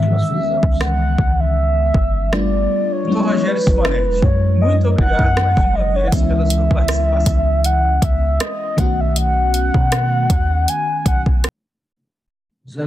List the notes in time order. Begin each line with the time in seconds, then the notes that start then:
Already playing: G#2 D#3 E3 G#3 B3 C#4 E5
0.63 C#2, kick
0.81 F#5, cross-stick
1.18 C#2, kick
1.40 E5
1.94 G1, kick
2.32 G3 A3 B3 D4 F4 D5, cross-stick
2.92 C#5
3.07 F#3 G#3 B3 C#4
3.12 E4
3.48 B4
3.67 F#1, kick
3.85 cross-stick
4.06 E1
4.22 F#2 C#5, kick
4.62 D#5
4.98 F#1 F#5, kick
5.19 F#2, kick
5.37 cross-stick
5.57 F#1, kick
5.76 D#5
5.96 C#5
6.07 E3 F#5
6.12 C#2 G#3 B3 C#4 E4 E5, kick, closed hi-hat
6.50 closed hi-hat
6.71 C#2, kick
6.88 cross-stick, closed hi-hat
7.26 C#2, kick, closed hi-hat
7.64 F#5, closed hi-hat
8.02 C#2 E5, kick, closed hi-hat
8.40 D#5, cross-stick, closed hi-hat
8.77 B1 D#3 A3 B3 C#4 F#5, kick, closed hi-hat
8.81 F#4
9.00 E5
9.16 F#5, closed hi-hat
9.54 closed hi-hat
9.74 B2, kick
9.92 cross-stick, closed hi-hat
10.30 D#2, kick, closed hi-hat
10.68 G#5, closed hi-hat
11.06 B1 F#5, kick, closed hi-hat
11.26 kick
11.44 F#5, cross-stick, closed hi-hat